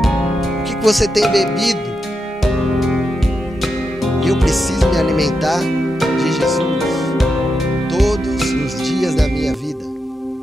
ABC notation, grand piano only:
X:1
M:6/8
L:1/8
Q:3/8=50
K:Cphr
V:1 name="Grand piano"
[da]3 [Af]3 | [Ge]4 z [DB] | [=Ec]3 [EB] [Ec] [DB] | [=Ec]4 z2 |]
V:2 name="Grand piano" clef=bass
[D,F,A,]3 [D,F,A,] z2 | [F,,C,A,] z3 [F,,C,A,] z | [=E,G,C]4- [E,G,C] [E,G,] | [C,=E,G,] z4 z |]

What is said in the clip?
O que, que você tem bebido? Eu preciso me alimentar de Jesus todos os dias da minha vida.